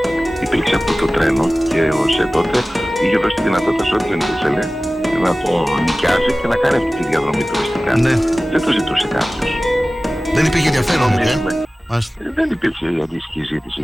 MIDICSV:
0, 0, Header, 1, 5, 480
1, 0, Start_track
1, 0, Tempo, 416667
1, 51, Time_signature, 4, 2, 24, 8
1, 13421, End_track
2, 0, Start_track
2, 0, Title_t, "Clean electric guitar"
2, 0, Program_c, 0, 27
2, 51, Note_on_c, 0, 64, 76
2, 250, Note_off_c, 0, 64, 0
2, 293, Note_on_c, 0, 66, 77
2, 492, Note_off_c, 0, 66, 0
2, 531, Note_on_c, 0, 68, 76
2, 730, Note_off_c, 0, 68, 0
2, 771, Note_on_c, 0, 70, 81
2, 970, Note_off_c, 0, 70, 0
2, 1012, Note_on_c, 0, 68, 90
2, 1357, Note_off_c, 0, 68, 0
2, 1377, Note_on_c, 0, 64, 75
2, 1934, Note_off_c, 0, 64, 0
2, 1971, Note_on_c, 0, 63, 91
2, 2170, Note_off_c, 0, 63, 0
2, 2212, Note_on_c, 0, 64, 83
2, 2411, Note_off_c, 0, 64, 0
2, 2452, Note_on_c, 0, 66, 78
2, 2651, Note_off_c, 0, 66, 0
2, 2691, Note_on_c, 0, 68, 80
2, 2890, Note_off_c, 0, 68, 0
2, 3171, Note_on_c, 0, 70, 103
2, 3370, Note_off_c, 0, 70, 0
2, 3409, Note_on_c, 0, 71, 80
2, 3609, Note_off_c, 0, 71, 0
2, 3652, Note_on_c, 0, 70, 77
2, 3851, Note_off_c, 0, 70, 0
2, 3888, Note_on_c, 0, 63, 74
2, 4089, Note_off_c, 0, 63, 0
2, 4131, Note_on_c, 0, 64, 93
2, 4330, Note_off_c, 0, 64, 0
2, 4371, Note_on_c, 0, 66, 76
2, 4570, Note_off_c, 0, 66, 0
2, 4609, Note_on_c, 0, 68, 81
2, 4809, Note_off_c, 0, 68, 0
2, 4852, Note_on_c, 0, 66, 97
2, 5196, Note_off_c, 0, 66, 0
2, 5219, Note_on_c, 0, 63, 74
2, 5776, Note_off_c, 0, 63, 0
2, 5813, Note_on_c, 0, 64, 94
2, 6011, Note_off_c, 0, 64, 0
2, 6051, Note_on_c, 0, 66, 86
2, 6250, Note_off_c, 0, 66, 0
2, 6294, Note_on_c, 0, 68, 81
2, 6492, Note_off_c, 0, 68, 0
2, 6532, Note_on_c, 0, 70, 83
2, 6731, Note_off_c, 0, 70, 0
2, 7011, Note_on_c, 0, 71, 95
2, 7210, Note_off_c, 0, 71, 0
2, 7250, Note_on_c, 0, 73, 83
2, 7450, Note_off_c, 0, 73, 0
2, 7492, Note_on_c, 0, 71, 78
2, 7691, Note_off_c, 0, 71, 0
2, 7731, Note_on_c, 0, 64, 76
2, 7930, Note_off_c, 0, 64, 0
2, 7975, Note_on_c, 0, 66, 77
2, 8172, Note_off_c, 0, 66, 0
2, 8212, Note_on_c, 0, 68, 75
2, 8411, Note_off_c, 0, 68, 0
2, 8453, Note_on_c, 0, 70, 80
2, 8651, Note_off_c, 0, 70, 0
2, 8692, Note_on_c, 0, 68, 96
2, 9037, Note_off_c, 0, 68, 0
2, 9057, Note_on_c, 0, 64, 73
2, 9614, Note_off_c, 0, 64, 0
2, 9651, Note_on_c, 0, 63, 94
2, 9850, Note_off_c, 0, 63, 0
2, 9890, Note_on_c, 0, 64, 78
2, 10090, Note_off_c, 0, 64, 0
2, 10133, Note_on_c, 0, 66, 79
2, 10331, Note_off_c, 0, 66, 0
2, 10370, Note_on_c, 0, 68, 81
2, 10570, Note_off_c, 0, 68, 0
2, 10850, Note_on_c, 0, 70, 103
2, 11050, Note_off_c, 0, 70, 0
2, 11088, Note_on_c, 0, 71, 79
2, 11289, Note_off_c, 0, 71, 0
2, 11331, Note_on_c, 0, 70, 77
2, 11530, Note_off_c, 0, 70, 0
2, 11569, Note_on_c, 0, 63, 75
2, 11769, Note_off_c, 0, 63, 0
2, 11811, Note_on_c, 0, 64, 89
2, 12010, Note_off_c, 0, 64, 0
2, 12048, Note_on_c, 0, 66, 79
2, 12249, Note_off_c, 0, 66, 0
2, 12287, Note_on_c, 0, 68, 81
2, 12488, Note_off_c, 0, 68, 0
2, 12530, Note_on_c, 0, 66, 97
2, 12876, Note_off_c, 0, 66, 0
2, 12897, Note_on_c, 0, 63, 74
2, 13421, Note_off_c, 0, 63, 0
2, 13421, End_track
3, 0, Start_track
3, 0, Title_t, "Tine electric piano"
3, 0, Program_c, 1, 4
3, 9589, Note_on_c, 1, 51, 66
3, 9630, Note_on_c, 1, 63, 67
3, 9672, Note_on_c, 1, 66, 64
3, 9713, Note_on_c, 1, 70, 76
3, 9891, Control_c, 1, 64, 127
3, 13414, Note_off_c, 1, 51, 0
3, 13421, Note_off_c, 1, 63, 0
3, 13421, Note_off_c, 1, 66, 0
3, 13421, Note_off_c, 1, 70, 0
3, 13421, End_track
4, 0, Start_track
4, 0, Title_t, "808-style bass"
4, 0, Program_c, 2, 38
4, 50, Note_on_c, 2, 28, 114
4, 741, Note_off_c, 2, 28, 0
4, 770, Note_on_c, 2, 27, 103
4, 1231, Note_off_c, 2, 27, 0
4, 1251, Note_on_c, 2, 28, 103
4, 1617, Note_on_c, 2, 40, 98
4, 1634, Note_off_c, 2, 28, 0
4, 1952, Note_off_c, 2, 40, 0
4, 1970, Note_on_c, 2, 27, 111
4, 2784, Note_off_c, 2, 27, 0
4, 2817, Note_on_c, 2, 27, 100
4, 3156, Note_off_c, 2, 27, 0
4, 3171, Note_on_c, 2, 27, 110
4, 3538, Note_on_c, 2, 30, 95
4, 3555, Note_off_c, 2, 27, 0
4, 3645, Note_off_c, 2, 30, 0
4, 3890, Note_on_c, 2, 27, 112
4, 4581, Note_off_c, 2, 27, 0
4, 4609, Note_on_c, 2, 27, 104
4, 5070, Note_off_c, 2, 27, 0
4, 5090, Note_on_c, 2, 27, 106
4, 5569, Note_on_c, 2, 25, 100
4, 5586, Note_off_c, 2, 27, 0
4, 5696, Note_on_c, 2, 27, 100
4, 5713, Note_off_c, 2, 25, 0
4, 5804, Note_off_c, 2, 27, 0
4, 5810, Note_on_c, 2, 28, 109
4, 6290, Note_on_c, 2, 30, 96
4, 6307, Note_off_c, 2, 28, 0
4, 6473, Note_on_c, 2, 28, 100
4, 6491, Note_off_c, 2, 30, 0
4, 6648, Note_off_c, 2, 28, 0
4, 6656, Note_on_c, 2, 28, 103
4, 6996, Note_off_c, 2, 28, 0
4, 7012, Note_on_c, 2, 40, 104
4, 7472, Note_off_c, 2, 40, 0
4, 7731, Note_on_c, 2, 28, 113
4, 8422, Note_off_c, 2, 28, 0
4, 8450, Note_on_c, 2, 27, 106
4, 8911, Note_off_c, 2, 27, 0
4, 8932, Note_on_c, 2, 28, 105
4, 9297, Note_on_c, 2, 40, 100
4, 9315, Note_off_c, 2, 28, 0
4, 9633, Note_off_c, 2, 40, 0
4, 9650, Note_on_c, 2, 27, 115
4, 10464, Note_off_c, 2, 27, 0
4, 10497, Note_on_c, 2, 27, 102
4, 10836, Note_off_c, 2, 27, 0
4, 10851, Note_on_c, 2, 27, 108
4, 11216, Note_on_c, 2, 30, 100
4, 11233, Note_off_c, 2, 27, 0
4, 11324, Note_off_c, 2, 30, 0
4, 11571, Note_on_c, 2, 27, 115
4, 12262, Note_off_c, 2, 27, 0
4, 12289, Note_on_c, 2, 27, 106
4, 12750, Note_off_c, 2, 27, 0
4, 12771, Note_on_c, 2, 27, 107
4, 13250, Note_on_c, 2, 25, 101
4, 13268, Note_off_c, 2, 27, 0
4, 13378, Note_on_c, 2, 27, 98
4, 13395, Note_off_c, 2, 25, 0
4, 13421, Note_off_c, 2, 27, 0
4, 13421, End_track
5, 0, Start_track
5, 0, Title_t, "Drums"
5, 49, Note_on_c, 9, 36, 112
5, 49, Note_on_c, 9, 42, 92
5, 164, Note_off_c, 9, 42, 0
5, 165, Note_off_c, 9, 36, 0
5, 290, Note_on_c, 9, 42, 55
5, 405, Note_off_c, 9, 42, 0
5, 417, Note_on_c, 9, 42, 55
5, 530, Note_off_c, 9, 42, 0
5, 530, Note_on_c, 9, 42, 89
5, 645, Note_off_c, 9, 42, 0
5, 769, Note_on_c, 9, 36, 106
5, 770, Note_on_c, 9, 42, 67
5, 850, Note_off_c, 9, 42, 0
5, 850, Note_on_c, 9, 42, 65
5, 884, Note_off_c, 9, 36, 0
5, 929, Note_off_c, 9, 42, 0
5, 929, Note_on_c, 9, 42, 68
5, 1010, Note_off_c, 9, 42, 0
5, 1010, Note_on_c, 9, 38, 115
5, 1010, Note_on_c, 9, 42, 49
5, 1022, Note_on_c, 9, 39, 92
5, 1125, Note_off_c, 9, 38, 0
5, 1125, Note_off_c, 9, 42, 0
5, 1137, Note_off_c, 9, 39, 0
5, 1137, Note_on_c, 9, 42, 81
5, 1251, Note_on_c, 9, 36, 94
5, 1252, Note_off_c, 9, 42, 0
5, 1366, Note_off_c, 9, 36, 0
5, 1490, Note_on_c, 9, 42, 45
5, 1571, Note_off_c, 9, 42, 0
5, 1571, Note_on_c, 9, 42, 60
5, 1650, Note_off_c, 9, 42, 0
5, 1650, Note_on_c, 9, 42, 73
5, 1730, Note_off_c, 9, 42, 0
5, 1730, Note_on_c, 9, 42, 63
5, 1794, Note_off_c, 9, 42, 0
5, 1794, Note_on_c, 9, 42, 62
5, 1856, Note_off_c, 9, 42, 0
5, 1856, Note_on_c, 9, 42, 59
5, 1913, Note_off_c, 9, 42, 0
5, 1913, Note_on_c, 9, 42, 58
5, 1969, Note_off_c, 9, 42, 0
5, 1969, Note_on_c, 9, 42, 87
5, 1970, Note_on_c, 9, 36, 108
5, 2084, Note_off_c, 9, 42, 0
5, 2085, Note_off_c, 9, 36, 0
5, 2210, Note_on_c, 9, 46, 69
5, 2325, Note_off_c, 9, 46, 0
5, 2449, Note_on_c, 9, 42, 84
5, 2565, Note_off_c, 9, 42, 0
5, 2690, Note_on_c, 9, 42, 77
5, 2805, Note_off_c, 9, 42, 0
5, 2817, Note_on_c, 9, 36, 94
5, 2930, Note_on_c, 9, 38, 116
5, 2930, Note_on_c, 9, 42, 70
5, 2932, Note_off_c, 9, 36, 0
5, 2942, Note_on_c, 9, 39, 90
5, 3045, Note_off_c, 9, 38, 0
5, 3045, Note_off_c, 9, 42, 0
5, 3057, Note_off_c, 9, 39, 0
5, 3057, Note_on_c, 9, 42, 65
5, 3169, Note_off_c, 9, 42, 0
5, 3169, Note_on_c, 9, 42, 91
5, 3170, Note_on_c, 9, 36, 91
5, 3284, Note_off_c, 9, 42, 0
5, 3286, Note_off_c, 9, 36, 0
5, 3409, Note_on_c, 9, 42, 76
5, 3524, Note_off_c, 9, 42, 0
5, 3889, Note_on_c, 9, 42, 88
5, 3890, Note_on_c, 9, 36, 107
5, 4004, Note_off_c, 9, 42, 0
5, 4005, Note_off_c, 9, 36, 0
5, 4129, Note_on_c, 9, 42, 64
5, 4244, Note_off_c, 9, 42, 0
5, 4369, Note_on_c, 9, 42, 86
5, 4484, Note_off_c, 9, 42, 0
5, 4608, Note_on_c, 9, 42, 78
5, 4609, Note_on_c, 9, 36, 102
5, 4724, Note_off_c, 9, 36, 0
5, 4724, Note_off_c, 9, 42, 0
5, 4849, Note_on_c, 9, 42, 84
5, 4850, Note_on_c, 9, 38, 114
5, 4862, Note_on_c, 9, 39, 90
5, 4964, Note_off_c, 9, 42, 0
5, 4965, Note_off_c, 9, 38, 0
5, 4977, Note_off_c, 9, 39, 0
5, 5090, Note_on_c, 9, 36, 93
5, 5205, Note_off_c, 9, 36, 0
5, 5328, Note_on_c, 9, 42, 71
5, 5444, Note_off_c, 9, 42, 0
5, 5570, Note_on_c, 9, 42, 75
5, 5685, Note_off_c, 9, 42, 0
5, 5810, Note_on_c, 9, 36, 109
5, 5810, Note_on_c, 9, 42, 91
5, 5925, Note_off_c, 9, 36, 0
5, 5925, Note_off_c, 9, 42, 0
5, 6050, Note_on_c, 9, 46, 71
5, 6165, Note_off_c, 9, 46, 0
5, 6290, Note_on_c, 9, 42, 89
5, 6406, Note_off_c, 9, 42, 0
5, 6530, Note_on_c, 9, 42, 77
5, 6645, Note_off_c, 9, 42, 0
5, 6657, Note_on_c, 9, 36, 90
5, 6770, Note_on_c, 9, 38, 115
5, 6770, Note_on_c, 9, 42, 69
5, 6772, Note_off_c, 9, 36, 0
5, 6783, Note_on_c, 9, 39, 94
5, 6885, Note_off_c, 9, 42, 0
5, 6886, Note_off_c, 9, 38, 0
5, 6897, Note_on_c, 9, 42, 68
5, 6898, Note_off_c, 9, 39, 0
5, 7010, Note_off_c, 9, 42, 0
5, 7010, Note_on_c, 9, 42, 94
5, 7011, Note_on_c, 9, 36, 92
5, 7126, Note_off_c, 9, 36, 0
5, 7126, Note_off_c, 9, 42, 0
5, 7251, Note_on_c, 9, 42, 74
5, 7366, Note_off_c, 9, 42, 0
5, 7731, Note_on_c, 9, 36, 109
5, 7731, Note_on_c, 9, 42, 90
5, 7846, Note_off_c, 9, 36, 0
5, 7846, Note_off_c, 9, 42, 0
5, 7970, Note_on_c, 9, 42, 54
5, 8086, Note_off_c, 9, 42, 0
5, 8097, Note_on_c, 9, 42, 55
5, 8211, Note_off_c, 9, 42, 0
5, 8211, Note_on_c, 9, 42, 87
5, 8326, Note_off_c, 9, 42, 0
5, 8450, Note_on_c, 9, 36, 101
5, 8451, Note_on_c, 9, 42, 67
5, 8532, Note_off_c, 9, 42, 0
5, 8532, Note_on_c, 9, 42, 66
5, 8565, Note_off_c, 9, 36, 0
5, 8611, Note_off_c, 9, 42, 0
5, 8611, Note_on_c, 9, 42, 67
5, 8691, Note_off_c, 9, 42, 0
5, 8691, Note_on_c, 9, 42, 49
5, 8692, Note_on_c, 9, 38, 115
5, 8704, Note_on_c, 9, 39, 92
5, 8806, Note_off_c, 9, 42, 0
5, 8807, Note_off_c, 9, 38, 0
5, 8818, Note_on_c, 9, 42, 79
5, 8819, Note_off_c, 9, 39, 0
5, 8931, Note_on_c, 9, 36, 93
5, 8933, Note_off_c, 9, 42, 0
5, 9047, Note_off_c, 9, 36, 0
5, 9171, Note_on_c, 9, 42, 45
5, 9251, Note_off_c, 9, 42, 0
5, 9251, Note_on_c, 9, 42, 61
5, 9330, Note_off_c, 9, 42, 0
5, 9330, Note_on_c, 9, 42, 74
5, 9411, Note_off_c, 9, 42, 0
5, 9411, Note_on_c, 9, 42, 61
5, 9475, Note_off_c, 9, 42, 0
5, 9475, Note_on_c, 9, 42, 62
5, 9538, Note_off_c, 9, 42, 0
5, 9538, Note_on_c, 9, 42, 60
5, 9594, Note_off_c, 9, 42, 0
5, 9594, Note_on_c, 9, 42, 61
5, 9651, Note_off_c, 9, 42, 0
5, 9651, Note_on_c, 9, 36, 113
5, 9651, Note_on_c, 9, 42, 90
5, 9766, Note_off_c, 9, 36, 0
5, 9766, Note_off_c, 9, 42, 0
5, 9890, Note_on_c, 9, 46, 68
5, 10006, Note_off_c, 9, 46, 0
5, 10130, Note_on_c, 9, 42, 86
5, 10245, Note_off_c, 9, 42, 0
5, 10370, Note_on_c, 9, 42, 81
5, 10485, Note_off_c, 9, 42, 0
5, 10497, Note_on_c, 9, 36, 92
5, 10609, Note_on_c, 9, 38, 110
5, 10609, Note_on_c, 9, 42, 69
5, 10612, Note_off_c, 9, 36, 0
5, 10621, Note_on_c, 9, 39, 92
5, 10724, Note_off_c, 9, 42, 0
5, 10725, Note_off_c, 9, 38, 0
5, 10736, Note_on_c, 9, 42, 67
5, 10737, Note_off_c, 9, 39, 0
5, 10850, Note_off_c, 9, 42, 0
5, 10850, Note_on_c, 9, 42, 97
5, 10851, Note_on_c, 9, 36, 96
5, 10965, Note_off_c, 9, 42, 0
5, 10966, Note_off_c, 9, 36, 0
5, 11089, Note_on_c, 9, 42, 74
5, 11205, Note_off_c, 9, 42, 0
5, 11570, Note_on_c, 9, 36, 110
5, 11570, Note_on_c, 9, 42, 88
5, 11685, Note_off_c, 9, 42, 0
5, 11686, Note_off_c, 9, 36, 0
5, 11810, Note_on_c, 9, 42, 67
5, 11925, Note_off_c, 9, 42, 0
5, 12050, Note_on_c, 9, 42, 89
5, 12165, Note_off_c, 9, 42, 0
5, 12289, Note_on_c, 9, 42, 78
5, 12290, Note_on_c, 9, 36, 102
5, 12405, Note_off_c, 9, 36, 0
5, 12405, Note_off_c, 9, 42, 0
5, 12530, Note_on_c, 9, 38, 114
5, 12530, Note_on_c, 9, 42, 79
5, 12543, Note_on_c, 9, 39, 91
5, 12645, Note_off_c, 9, 42, 0
5, 12646, Note_off_c, 9, 38, 0
5, 12658, Note_off_c, 9, 39, 0
5, 12771, Note_on_c, 9, 36, 92
5, 12886, Note_off_c, 9, 36, 0
5, 13011, Note_on_c, 9, 42, 74
5, 13126, Note_off_c, 9, 42, 0
5, 13250, Note_on_c, 9, 42, 70
5, 13365, Note_off_c, 9, 42, 0
5, 13421, End_track
0, 0, End_of_file